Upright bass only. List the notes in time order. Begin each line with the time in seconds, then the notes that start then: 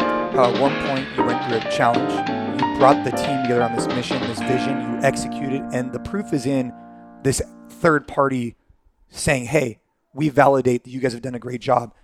0.00 D2
0.32 C2
0.64 A#1
0.97 D2
1.28 C2
1.60 A#1
1.71 G1
1.83 D1
1.93 A1
2.26 G#1
2.59 G1
2.79 muted upright bass stroke
2.92 G#1
3.25 A#1
3.57 D2
3.89 F2
4.21 G2
4.41 A#1